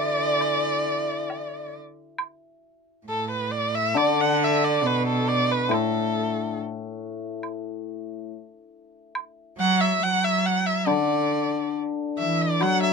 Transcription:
0.00 1.74 D3 medium
0.00 1.28 E3 medium
0.00 1.73 D5 medium
0.00 1.75 D5 medium
0.41 high woodblock soft
1.30 low woodblock soft
2.18 high woodblock medium
3.07 3.98 A2 medium
3.07 3.29 A4 medium
3.31 3.53 B4 medium
3.52 3.76 D5 medium
3.75 3.98 E5 medium
3.94 6.56 D3 medium
3.94 4.85 D3 medium
3.94 4.22 D5 medium
3.94 high woodblock soft
4.21 4.45 F#5 medium
4.43 4.65 E5 medium
4.64 4.88 D5 medium
4.83 5.72 B2 medium
4.83 5.06 B4 medium
5.07 5.30 A4 medium
5.28 5.53 D5 medium
5.51 5.75 B4 medium
5.69 8.29 A2 medium
5.69 6.57 A2 medium
5.69 high woodblock medium
5.74 6.59 A4 medium
7.43 high woodblock soft
9.15 high woodblock medium
9.58 9.98 F#3 medium
9.58 9.82 F#5 medium
9.80 10.05 E5 medium
10.02 10.91 F#3 medium
10.02 10.25 F#5 medium
10.24 10.47 E5 medium
10.46 10.67 F#5 medium
10.66 10.89 E5 medium
10.86 12.93 D3 medium
10.86 11.76 D3 medium
10.86 11.75 D5 medium
10.86 high woodblock soft
12.18 12.63 E3 medium
12.18 12.43 E5 medium
12.42 12.64 D5 medium
12.60 12.93 F#3 medium
12.60 12.82 F#5 loud
12.60 high woodblock medium
12.83 12.93 E5 medium

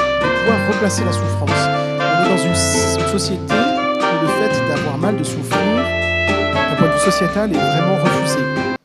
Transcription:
0.00 0.42 C2 medium
0.00 0.44 C3 medium
0.00 0.20 D5 loud
0.21 0.93 A#3 medium
0.21 0.93 D4 medium
0.21 0.93 F4 medium
0.21 0.94 C5 medium
0.21 kick medium
0.21 closed hi-hat soft
0.46 0.70 G2 medium
0.46 1.45 G3 medium
0.46 kick soft
0.46 closed hi-hat soft
0.71 1.44 G2 medium
0.71 cross-stick medium
0.71 closed hi-hat soft
0.97 1.29 A#3 medium
0.97 1.30 D4 medium
0.97 1.30 F4 medium
0.97 closed hi-hat soft
1.22 kick soft
1.22 closed hi-hat soft
1.47 2.45 D2 medium
1.47 2.46 D3 medium
1.47 2.19 C4 medium
1.47 2.19 E4 medium
1.47 2.20 A4 medium
1.47 1.58 C5 medium
1.47 1.59 D5 medium
1.47 1.77 F5 loud
1.47 kick medium
1.47 cross-stick medium
1.47 closed hi-hat soft
1.73 1.99 D5 medium
1.73 closed hi-hat soft
1.97 2.08 C5 medium
1.97 2.06 D5 medium
1.97 2.23 F5 loud
1.97 closed hi-hat soft
2.23 2.70 C4 medium
2.23 2.71 E4 medium
2.23 2.71 A4 medium
2.23 3.21 E5 medium
2.23 kick medium
2.23 cross-stick medium
2.23 closed hi-hat soft
2.48 2.72 F2 medium
2.48 3.47 D3 medium
2.48 kick medium
2.48 closed hi-hat soft
2.73 3.46 F2 medium
2.73 3.45 C4 medium
2.73 3.46 E4 medium
2.73 3.46 A4 medium
2.73 closed hi-hat soft
2.98 cross-stick medium
2.98 closed hi-hat soft
3.24 kick soft
3.24 closed hi-hat soft
3.49 4.47 D#2 medium
3.49 4.49 D#3 soft
3.49 4.22 C4 medium
3.49 4.22 F4 soft
3.49 4.23 G4 medium
3.49 3.59 C5 medium
3.49 3.58 D5 medium
3.49 3.80 F5 loud
3.49 kick medium
3.49 closed hi-hat soft
3.75 4.02 D5 medium
3.75 closed hi-hat soft
4.00 4.10 G4 medium
4.00 4.11 A#4 medium
4.00 4.30 D5 medium
4.00 cross-stick medium
4.00 closed hi-hat soft
4.25 4.98 C4 medium
4.25 4.99 F4 medium
4.25 4.99 G4 medium
4.25 5.03 C5 medium
4.25 kick medium
4.25 closed hi-hat soft
4.50 4.74 A#1 medium
4.50 5.50 A#2 medium
4.50 kick medium
4.50 closed hi-hat soft
4.75 5.48 A#1 medium
4.75 cross-stick medium
4.75 closed hi-hat soft
5.00 5.34 C4 medium
5.00 5.35 F4 medium
5.00 5.35 G4 medium
5.00 closed hi-hat soft
5.26 kick medium
5.26 closed hi-hat soft
5.51 6.49 F2 medium
5.51 6.51 F3 soft
5.51 6.24 A3 soft
5.51 6.24 D4 medium
5.51 5.60 G4 medium
5.51 6.24 G4 medium
5.51 5.60 A#4 medium
5.51 5.80 D5 medium
5.51 kick medium
5.51 cross-stick medium
5.51 closed hi-hat soft
5.77 6.54 E5 loud
5.77 closed hi-hat soft
6.01 closed hi-hat soft
6.27 6.74 A3 medium
6.27 6.75 D4 medium
6.27 6.75 G4 medium
6.27 kick soft
6.27 cross-stick medium
6.27 closed hi-hat soft
6.52 6.77 C2 medium
6.52 7.52 C3 medium
6.52 6.64 A4 medium
6.52 6.63 C#5 medium
6.52 6.81 E5 medium
6.52 kick medium
6.52 closed hi-hat soft
6.77 7.50 C2 medium
6.77 7.50 A3 medium
6.77 7.50 D4 medium
6.77 7.50 G4 medium
6.77 7.30 D5 medium
6.77 closed hi-hat soft
7.03 cross-stick medium
7.03 closed hi-hat soft
7.28 kick soft
7.28 closed hi-hat soft
7.53 8.52 D2 medium
7.53 8.53 D3 soft
7.53 7.87 C4 medium
7.53 7.87 F4 soft
7.53 7.87 G4 medium
7.53 7.82 F5 loud
7.53 kick medium
7.53 closed hi-hat soft
7.80 8.05 D5 medium
7.80 closed hi-hat soft
8.05 8.52 C4 medium
8.05 8.52 F4 medium
8.05 8.14 G4 medium
8.05 8.52 G4 medium
8.05 8.14 A#4 medium
8.05 8.32 D5 loud
8.05 cross-stick medium
8.05 closed hi-hat soft
8.30 8.76 C5 medium
8.30 kick soft
8.30 closed hi-hat soft
8.56 8.76 A1 medium
8.56 8.76 A2 medium
8.56 8.76 C4 medium
8.56 8.76 F4 medium
8.56 8.76 G4 medium
8.56 kick medium
8.56 closed hi-hat soft

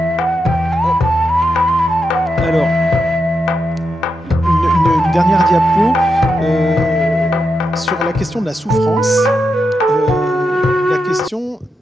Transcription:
0.00 0.46 E2 medium
0.00 0.21 E5 medium
0.19 0.49 F#5 medium
0.19 darbuka tek medium
0.45 0.94 E2 medium
0.45 4.29 E2 medium
0.45 0.74 G5 medium
0.45 darbuka dum medium
0.73 1.01 B5 medium
1.01 1.98 E2 medium
1.01 1.31 A5 medium
1.01 darbuka dum medium
1.29 1.44 B5 medium
1.42 1.57 C6 medium
1.55 1.70 B5 medium
1.55 darbuka tek medium
1.69 1.81 C6 medium
1.79 1.89 B5 medium
1.89 2.04 A5 medium
2.03 2.12 G5 medium
2.10 2.28 F#5 medium
2.10 darbuka tek medium
2.27 3.78 E5 medium
2.38 2.87 E3 loud
2.38 darbuka dum medium
2.92 3.90 E3 medium
2.92 darbuka dum medium
3.48 darbuka tek medium
4.03 darbuka tek medium
4.30 8.21 E2 medium
4.30 4.79 E2 loud
4.30 darbuka dum medium
4.44 4.71 C6 loud
4.71 4.76 C6 medium
4.75 5.00 B5 medium
4.85 5.82 E2 medium
4.85 darbuka dum medium
4.99 5.06 A5 loud
5.05 5.16 G5 medium
5.14 5.97 A5 loud
5.41 darbuka tek medium
5.95 6.30 G5 loud
5.95 darbuka tek medium
6.22 6.71 E3 loud
6.22 darbuka dum medium
6.29 6.39 F#5 medium
6.38 7.58 E5 medium
6.77 7.75 E3 medium
6.77 darbuka dum medium
7.33 darbuka tek medium
7.60 darbuka tek medium
7.73 darbuka ka medium
7.88 darbuka tek medium
8.01 darbuka ka medium
8.15 8.64 D3 medium
8.15 darbuka dum medium
8.69 9.68 A2 medium
8.69 9.00 A4 medium
8.69 8.98 A5 medium
8.69 darbuka dum medium
8.97 9.28 B4 medium
8.97 9.19 B5 medium
8.97 darbuka ka soft
9.18 9.25 D6 medium
9.25 9.55 C#5 medium
9.25 9.83 C#6 medium
9.25 darbuka tek medium
9.53 9.83 B4 medium
9.80 10.08 A4 medium
9.80 10.09 A5 medium
9.80 darbuka tek medium
10.08 10.57 D3 medium
10.08 11.28 F#4 medium
10.08 11.28 F#5 medium
10.08 darbuka dum medium
10.63 11.28 D3 medium
10.63 darbuka dum medium
10.91 darbuka ka soft
11.19 darbuka tek medium

